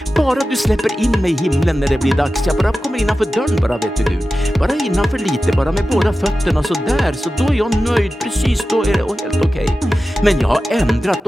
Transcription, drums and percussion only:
0.06 closed hi-hat, shaker
0.16 kick, cross-stick
0.30 claves, shaker
0.40 closed hi-hat, percussion blips
0.55 shaker
0.65 kick
0.79 cross-stick, claves, shaker
0.89 closed hi-hat, percussion blips
1.03 shaker
1.14 kick, cross-stick, closed hi-hat, claves
1.28 shaker
1.38 closed hi-hat, percussion blips
1.52 claves, shaker
1.62 kick
1.87 kick, closed hi-hat, percussion blips, claves
2.01 closed hi-hat, mid tom, shaker
2.11 kick, cross-stick
2.26 claves, shaker
2.36 closed hi-hat, percussion blips
2.50 shaker
2.60 kick, claves
2.74 cross-stick, shaker
2.84 closed hi-hat, percussion blips
2.99 claves, shaker
3.09 kick, cross-stick, closed hi-hat
3.23 shaker
3.33 closed hi-hat, percussion blips, claves
3.48 shaker
3.58 kick
3.72 claves
3.82 closed hi-hat, percussion blips
3.96 closed hi-hat, shaker
4.06 kick, cross-stick, claves
4.21 shaker
4.31 closed hi-hat, percussion blips
4.45 claves, shaker
4.55 kick
4.70 cross-stick, shaker
4.80 closed hi-hat, percussion blips, claves
4.94 shaker
5.04 kick, cross-stick, closed hi-hat
5.18 claves, shaker
5.28 closed hi-hat, percussion blips
5.43 shaker
5.53 kick, claves
5.77 kick, closed hi-hat, percussion blips
5.92 closed hi-hat, mid tom, claves, shaker
6.01 kick, cross-stick
6.16 shaker
6.26 closed hi-hat, percussion blips, claves
6.40 shaker
6.50 kick
6.65 cross-stick, claves, shaker
6.75 closed hi-hat, percussion blips
6.89 shaker
6.99 kick, cross-stick, closed hi-hat, claves
7.13 shaker
7.23 closed hi-hat, percussion blips
7.38 claves, shaker
7.48 kick
7.72 kick, closed hi-hat, percussion blips, claves
7.87 closed hi-hat, shaker
7.97 kick, cross-stick
8.11 claves, shaker
8.21 closed hi-hat, percussion blips
8.35 shaker
8.45 kick
8.60 cross-stick, claves, shaker
8.70 closed hi-hat, percussion blips
8.84 shaker
8.94 kick, cross-stick, closed hi-hat, claves
9.09 shaker
9.19 closed hi-hat, percussion blips
9.33 claves, shaker
9.43 kick
9.67 kick, closed hi-hat, percussion blips, claves
9.82 closed hi-hat, mid tom, shaker
9.92 kick, cross-stick
10.06 claves, shaker
10.16 closed hi-hat, percussion blips
10.30 shaker
10.40 kick, claves
10.55 cross-stick, shaker
10.65 closed hi-hat, percussion blips
10.79 claves, shaker
10.89 kick, cross-stick, closed hi-hat
11.03 shaker
11.13 closed hi-hat, percussion blips, claves

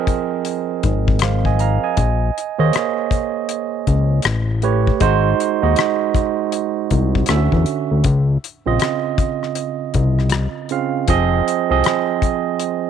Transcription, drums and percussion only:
0.07 kick, closed hi-hat
0.45 closed hi-hat
0.83 kick, closed hi-hat
1.08 kick
1.19 cross-stick, closed hi-hat
1.45 kick
1.59 closed hi-hat
1.97 kick, closed hi-hat
2.38 closed hi-hat
2.73 cross-stick, closed hi-hat
3.11 kick, closed hi-hat
3.49 closed hi-hat
3.87 kick, closed hi-hat
4.22 cross-stick, closed hi-hat
4.62 closed hi-hat
4.87 kick
5.00 kick, closed hi-hat
5.40 closed hi-hat
5.76 cross-stick, closed hi-hat
6.14 kick, closed hi-hat
6.52 closed hi-hat
6.91 kick, closed hi-hat
7.15 kick
7.26 cross-stick, closed hi-hat
7.52 kick
7.66 closed hi-hat
8.04 kick, closed hi-hat
8.44 closed hi-hat
8.80 cross-stick, closed hi-hat
9.18 kick, closed hi-hat
9.43 cross-stick
9.55 closed hi-hat
9.94 kick, closed hi-hat
10.19 cross-stick
10.29 cross-stick, closed hi-hat
10.69 closed hi-hat
11.08 kick, closed hi-hat
11.48 closed hi-hat
11.84 cross-stick, closed hi-hat
12.22 kick, closed hi-hat
12.60 closed hi-hat

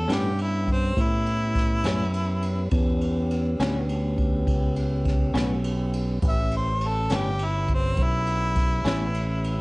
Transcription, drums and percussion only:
0.10 snare, ride
0.38 ride
0.68 kick, ride
0.97 kick, ride
1.26 ride
1.55 kick, snare, ride
1.83 snare, ride
2.13 ride
2.42 ride
2.71 kick, ride
3.01 ride
3.31 ride
3.60 snare, ride
3.89 ride
4.18 kick, ride
4.47 kick, ride
4.76 ride
5.05 kick, snare, ride
5.35 snare, ride
5.64 ride
5.93 ride
6.22 kick, ride
6.51 ride
6.81 ride
7.10 snare, ride
7.39 ride
7.68 kick, ride
7.97 kick, ride
8.26 ride
8.56 kick, snare, ride
8.85 snare, ride
9.14 ride
9.44 ride

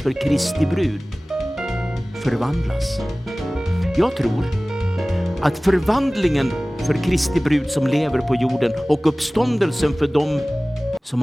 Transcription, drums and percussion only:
0.26 ride
0.44 snare
0.55 hi-hat pedal, ride
0.72 ride
0.83 ride
1.00 ride
1.12 hi-hat pedal, ride
1.29 ride
1.40 ride
1.57 ride
1.68 hi-hat pedal, ride
1.96 ride
2.14 snare
2.25 hi-hat pedal, ride
2.42 ride
2.53 ride
2.81 hi-hat pedal, ride
2.98 snare
3.09 ride
3.26 snare
3.37 snare, hi-hat pedal, ride
3.55 kick
3.66 snare, ride
3.83 kick
3.94 hi-hat pedal, ride
4.11 ride
4.23 snare, ride
4.40 kick
4.52 hi-hat pedal, ride
4.68 ride
4.80 ride
4.97 snare
5.09 hi-hat pedal, ride
5.26 ride
5.37 ride
5.65 snare, hi-hat pedal, ride
5.82 kick, ride
5.94 ride
6.23 hi-hat pedal, ride
6.39 snare, ride
6.50 ride
6.79 hi-hat pedal, ride
6.96 snare, ride
7.07 ride
7.35 hi-hat pedal, ride
7.52 ride
7.64 ride
7.92 hi-hat pedal, ride
8.09 ride
8.20 ride
8.49 hi-hat pedal, ride
8.65 ride
8.77 ride
9.05 hi-hat pedal, ride
9.22 ride
9.34 ride
9.62 hi-hat pedal, ride
9.79 snare, ride
10.20 hi-hat pedal, ride
10.37 snare
10.48 ride
10.76 hi-hat pedal, ride
10.93 snare, ride

